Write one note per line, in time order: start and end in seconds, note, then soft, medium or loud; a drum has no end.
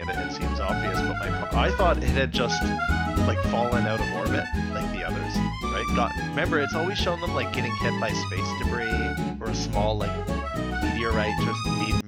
0.00 0.13 E2 medium
0.07 0.15 G5 medium
0.13 0.41 D2 medium
0.13 0.32 D3 medium
0.13 0.33 F#3 medium
0.13 0.32 A3 medium
0.13 0.33 C#4 medium
0.13 0.33 F#4 medium
0.13 0.33 A4 medium
0.13 0.30 F#5 medium
0.32 0.43 A4 medium
0.41 0.68 C#2 medium
0.41 0.52 D3 medium
0.41 0.52 F#3 medium
0.41 0.52 A3 medium
0.41 0.52 C#4 medium
0.41 0.53 F#4 medium
0.41 0.52 A4 medium
0.41 0.58 C#5 medium
0.59 0.70 E5 medium
0.68 0.96 A1 medium
0.68 0.84 D3 medium
0.68 0.84 F#3 medium
0.68 0.84 A3 medium
0.68 0.84 C#4 medium
0.68 0.82 F#4 medium
0.68 0.88 A4 medium
0.68 0.85 F#5 medium
0.83 0.93 A3 soft
0.83 0.94 C#4 soft
0.83 0.93 F#4 medium
0.83 0.97 E5 medium
0.94 1.24 G#1 medium
0.94 1.06 D3 medium
0.94 1.06 F#3 medium
0.94 1.06 A3 medium
0.94 1.06 C#4 medium
0.94 1.06 F#4 loud
0.94 1.07 A4 loud
0.94 1.11 F#5 medium
1.13 1.25 F5 medium
1.23 1.39 F#1 medium
1.23 1.42 C#3 medium
1.23 1.42 E3 medium
1.23 1.43 F#3 medium
1.23 1.42 A3 medium
1.23 1.42 C#4 medium
1.23 1.43 E4 medium
1.23 1.42 F#4 medium
1.23 1.43 A4 medium
1.23 1.34 E5 medium
1.32 1.42 F#5 medium
1.40 1.51 E5 medium
1.40 muted upright bass stroke soft
1.51 1.78 C#2 medium
1.51 1.62 C#3 medium
1.51 1.62 E3 medium
1.51 1.62 F#3 medium
1.51 1.62 A3 medium
1.51 1.62 C#4 medium
1.51 1.62 E4 medium
1.51 1.62 F#4 medium
1.51 1.62 A4 medium
1.51 1.67 D#5 medium
1.66 1.92 B4 medium
1.78 2.06 B1 medium
1.78 1.94 B2 medium
1.78 1.97 D#3 medium
1.78 1.94 F#3 medium
1.78 1.94 A3 medium
1.78 1.98 B3 medium
1.78 1.94 D#4 medium
1.78 1.93 F#4 medium
1.78 1.98 A4 medium
1.94 2.07 A3 soft
1.94 2.06 D#4 medium
1.94 2.06 F#4 medium
2.06 2.33 D#2 medium
2.06 2.18 B2 medium
2.06 2.16 D#3 medium
2.06 2.17 F#3 medium
2.06 2.17 A3 medium
2.06 2.17 B3 medium
2.06 2.17 D#4 loud
2.06 2.18 F#4 loud
2.06 2.17 A4 loud
2.34 2.61 E2 medium
2.34 2.52 E3 medium
2.34 2.52 G#3 medium
2.34 2.53 B3 medium
2.34 2.53 D#4 medium
2.34 2.53 G#4 medium
2.50 2.61 F#5 medium
2.61 2.88 D#2 medium
2.61 2.71 E3 medium
2.61 2.72 G#3 medium
2.61 2.71 B3 loud
2.61 2.72 D#4 medium
2.61 2.72 G#4 medium
2.61 2.78 G#5 medium
2.78 2.89 F5 medium
2.89 3.15 E2 medium
2.89 3.04 E3 medium
2.89 3.04 G#3 medium
2.89 3.04 B3 medium
2.89 3.04 D#4 medium
2.89 3.04 G#4 medium
2.89 3.04 F#5 loud
3.05 3.17 B3 soft
3.05 3.16 D#4 medium
3.05 3.16 G#4 medium
3.05 3.17 E5 medium
3.16 3.42 F#2 medium
3.16 3.26 E3 medium
3.16 3.27 G#3 medium
3.16 3.27 B3 loud
3.16 3.27 D#4 medium
3.16 3.27 G#4 loud
3.16 3.32 D#5 medium
3.34 3.45 C#5 medium
3.43 3.70 G#2 medium
3.43 3.62 E3 medium
3.43 3.62 G#3 medium
3.43 3.62 B3 medium
3.43 3.62 D#4 medium
3.43 3.62 G#4 medium
3.43 3.59 D#5 medium
3.60 3.71 E5 medium
3.72 3.98 A2 medium
3.72 3.81 E3 medium
3.72 3.82 G#3 medium
3.72 3.82 B3 medium
3.72 3.82 D#4 loud
3.72 3.82 G#4 medium
3.72 3.87 F#5 medium
3.87 3.98 G#5 loud
3.98 4.13 B2 medium
3.98 4.25 B2 medium
3.98 4.17 D#3 medium
3.98 4.13 F#3 medium
3.98 4.13 A3 medium
3.98 4.17 B3 medium
3.98 4.13 D#4 medium
3.98 4.12 F#4 medium
3.98 4.17 A4 medium
3.98 4.14 A5 loud
4.14 4.25 A3 soft
4.14 4.25 D#4 medium
4.14 4.25 F#4 medium
4.14 4.26 C#5 medium
4.25 4.40 F#2 loud
4.25 4.36 B2 medium
4.25 4.35 D#3 medium
4.25 4.36 F#3 medium
4.25 4.36 A3 loud
4.25 4.36 B3 loud
4.25 4.36 D#4 medium
4.25 4.37 F#4 loud
4.25 4.36 A4 loud
4.25 4.42 F#5 medium
4.40 4.54 A5 loud
4.40 muted upright bass stroke soft
4.52 4.79 E2 medium
4.52 4.72 E3 medium
4.52 4.72 G#3 medium
4.52 4.72 B3 medium
4.52 4.73 D#4 medium
4.52 4.73 G#4 medium
4.52 4.69 G#5 medium
4.71 4.81 E5 medium
4.80 5.06 E1 medium
4.80 4.91 E3 medium
4.80 4.91 G#3 medium
4.80 4.91 B3 medium
4.80 4.91 D#4 medium
4.80 4.92 G#4 medium
4.80 4.96 D#5 medium
4.97 5.08 F#5 medium
5.07 5.33 G#1 medium
5.07 5.23 E3 medium
5.07 5.23 G#3 medium
5.07 5.23 B3 medium
5.07 5.23 D#4 medium
5.07 5.22 G#4 medium
5.07 5.23 G#5 medium
5.23 5.33 B3 soft
5.23 5.34 D#4 soft
5.23 5.34 G#4 medium
5.23 5.35 A5 medium
5.34 5.61 A1 medium
5.34 5.45 E3 medium
5.34 5.45 G#3 medium
5.34 5.45 B3 medium
5.34 5.45 D#4 medium
5.34 5.46 G#4 medium
5.34 5.51 B5 medium
5.51 5.62 C6 medium
5.61 5.87 B1 medium
5.61 5.81 B2 medium
5.61 5.80 F#3 medium
5.61 5.80 A3 medium
5.61 5.81 D4 medium
5.61 5.81 F#4 medium
5.61 5.81 B4 medium
5.61 6.03 D6 loud
5.88 6.15 D2 medium
5.88 5.99 B2 medium
5.88 5.99 F#3 medium
5.88 5.99 A3 medium
5.88 6.00 D4 medium
5.88 6.00 F#4 medium
5.88 6.00 B4 medium
6.06 6.17 A5 medium
6.15 6.43 E2 medium
6.15 6.32 E3 medium
6.15 6.33 B3 medium
6.15 6.32 D4 medium
6.15 6.32 G#4 medium
6.15 6.36 B4 medium
6.15 6.27 G#5 loud
6.33 6.44 B3 soft
6.33 6.45 D4 medium
6.33 6.44 G#4 medium
6.44 6.70 G#2 medium
6.44 6.55 E3 medium
6.44 6.55 B3 medium
6.44 6.55 D4 medium
6.44 6.55 G#4 medium
6.44 6.55 B4 loud
6.59 6.71 F5 medium
6.71 6.98 A2 medium
6.71 6.91 C#3 medium
6.71 6.91 E3 medium
6.71 6.91 A3 medium
6.71 6.91 C#4 medium
6.71 6.92 F#4 medium
6.71 6.90 A4 medium
6.71 6.87 F#5 medium
6.89 7.00 G#5 medium
6.98 7.25 E2 medium
6.98 7.09 C#3 medium
6.98 7.09 E3 medium
6.98 7.09 A3 medium
6.98 7.09 C#4 medium
6.98 7.09 F#4 medium
6.98 7.10 A4 medium
6.98 7.15 A5 medium
7.16 7.27 B5 medium
7.26 7.53 F#2 medium
7.26 7.41 C#3 medium
7.26 7.42 E3 medium
7.26 7.42 A3 medium
7.26 7.41 C#4 medium
7.26 7.41 F#4 medium
7.26 7.45 A4 medium
7.26 7.42 C#6 medium
7.41 7.53 A3 soft
7.41 7.54 C#4 soft
7.41 7.54 F#4 medium
7.41 7.54 E5 medium
7.53 7.79 G#2 medium
7.53 7.64 C#3 medium
7.53 7.64 E3 medium
7.53 7.65 A3 medium
7.53 7.65 C#4 medium
7.53 7.65 F#4 medium
7.53 7.65 A4 medium
7.53 7.70 A5 medium
7.69 7.81 C#6 loud
7.79 8.07 A2 medium
7.79 7.99 E3 medium
7.79 8.00 G3 medium
7.79 7.99 C#4 medium
7.79 7.99 E4 medium
7.79 8.00 A4 medium
7.79 7.96 B5 medium
7.97 8.09 A5 medium
8.09 8.35 G2 medium
8.09 8.19 E3 medium
8.09 8.19 G3 medium
8.09 8.20 C#4 medium
8.09 8.19 E4 medium
8.09 8.19 A4 medium
8.09 8.24 B5 medium
8.23 8.36 D#6 loud
8.36 8.63 F#2 medium
8.36 8.51 E3 medium
8.36 8.52 G3 medium
8.36 8.52 C#4 medium
8.36 8.51 E4 medium
8.36 8.51 A4 medium
8.36 8.51 C#6 medium
8.50 8.62 C#4 soft
8.50 8.62 E4 soft
8.50 8.63 A4 medium
8.50 8.63 B5 medium
8.62 8.78 E2 medium
8.62 8.73 E3 medium
8.62 8.73 G3 medium
8.62 8.74 C#4 medium
8.62 8.74 E4 medium
8.62 8.74 A4 medium
8.62 8.79 A5 medium
8.79 9.16 F#5 medium
8.79 muted upright bass stroke soft
8.90 9.18 D2 medium
8.90 9.09 D3 medium
8.90 9.09 F#3 medium
8.90 9.10 A3 medium
8.90 9.10 C#4 medium
8.90 9.10 F#4 medium
8.90 9.10 A4 medium
9.17 9.45 C#2 medium
9.17 9.28 D3 medium
9.17 9.28 F#3 medium
9.17 9.28 A3 medium
9.17 9.28 C#4 medium
9.17 9.28 F#4 medium
9.17 9.29 A4 medium
9.46 9.73 A1 medium
9.46 9.61 D3 medium
9.46 9.61 F#3 medium
9.46 9.61 A3 medium
9.46 9.61 C#4 medium
9.46 9.61 F#4 medium
9.46 9.65 A4 medium
9.62 9.72 A3 soft
9.62 9.72 C#4 soft
9.62 9.72 F#4 medium
9.73 10.00 G#1 medium
9.73 9.83 D3 medium
9.73 9.83 F#3 medium
9.73 9.83 A3 medium
9.73 9.83 C#4 loud
9.73 9.84 F#4 loud
9.73 9.85 A4 loud
10.00 10.27 F#1 medium
10.00 10.19 C#3 medium
10.00 10.19 E3 medium
10.00 10.19 F#3 medium
10.00 10.19 A3 medium
10.00 10.19 C#4 medium
10.00 10.19 E4 medium
10.00 10.19 F#4 medium
10.00 10.19 A4 medium
10.00 10.16 E5 medium
10.16 10.28 G#4 medium
10.27 10.53 C#2 medium
10.27 10.38 C#3 medium
10.27 10.38 E3 medium
10.27 10.38 F#3 medium
10.27 10.38 A3 medium
10.27 10.38 C#4 medium
10.27 10.39 E4 medium
10.27 10.38 F#4 medium
10.27 10.38 A4 medium
10.27 10.43 C#5 medium
10.43 10.55 E5 medium
10.54 10.81 B1 medium
10.54 10.70 B2 medium
10.54 10.74 D#3 medium
10.54 10.71 F#3 medium
10.54 10.70 A3 medium
10.54 10.74 B3 medium
10.54 10.71 D#4 medium
10.54 10.70 F#4 medium
10.54 10.74 A4 medium
10.54 10.70 D#5 medium
10.71 10.81 A3 soft
10.71 10.81 D#4 soft
10.71 10.81 F#4 medium
10.71 10.83 F#5 medium
10.81 11.09 D#2 medium
10.81 10.92 B2 medium
10.81 10.93 D#3 medium
10.81 10.92 F#3 medium
10.81 10.93 A3 medium
10.81 10.93 B3 loud
10.81 10.93 D#4 medium
10.81 10.93 F#4 medium
10.81 10.93 A4 medium
10.81 10.98 A5 medium
10.99 11.10 C#6 loud
11.09 11.36 E2 medium
11.09 11.29 E3 medium
11.09 11.29 G#3 medium
11.09 11.29 B3 medium
11.09 11.29 D#4 medium
11.09 11.29 G#4 medium
11.09 11.26 B5 medium
11.27 11.38 A5 loud
11.37 11.64 A2 medium
11.37 11.48 E3 medium
11.37 11.48 G#3 medium
11.37 11.48 B3 medium
11.37 11.48 D#4 medium
11.37 11.49 G#4 medium
11.37 11.53 C#6 medium
11.53 12.01 D#6 loud
11.64 11.91 B2 medium
11.64 11.79 E3 medium
11.64 11.80 G#3 medium
11.64 11.78 B3 medium
11.64 11.78 D#4 medium
11.64 11.78 G#4 medium
11.79 11.90 B3 soft
11.79 11.90 D#4 soft
11.79 11.90 G#4 medium
11.90 12.01 G#2 loud
11.90 12.01 E3 medium
11.90 12.01 G#3 medium
11.90 12.01 B3 medium
11.90 12.01 D#4 medium
11.90 12.01 G#4 loud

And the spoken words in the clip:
it, it, it seems obvious, but my I thought it had just like fallen out of orbit like the others, right? Gotten remember it's always shown them like getting hit by space debris or a small like meteorite or me,